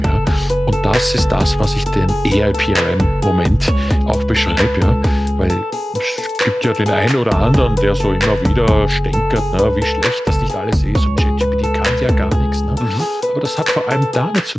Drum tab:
HH |x---x---x---x---x---x---x---x---|x---o---x---x---x---x---x---x---|x---x---x---x---x---x---x---x---|x---o---x---xxxxx---x-x-x---x---|
CP |----------------x---------------|----------------x---------------|----------------x---------------|----------------x-----------x---|
BD |o---o---------------o---o-------|--------------------o-------o---|o---o---------------o---o-------|--------------------------------|

HH |x---x---x---x---x---x---x---x---|x---o---x---x---x---x---x---x---|x---x---x---x---x---x---x---x---|x---o---x---xxxxx---x-x-x---x---|
CP |----------------x---------------|----------------x---------------|----------------x---------------|----------------x-----------x---|
BD |o---o---------------o---o-------|--------------------o-------o---|o---o---------------o---o-------|--------------------------------|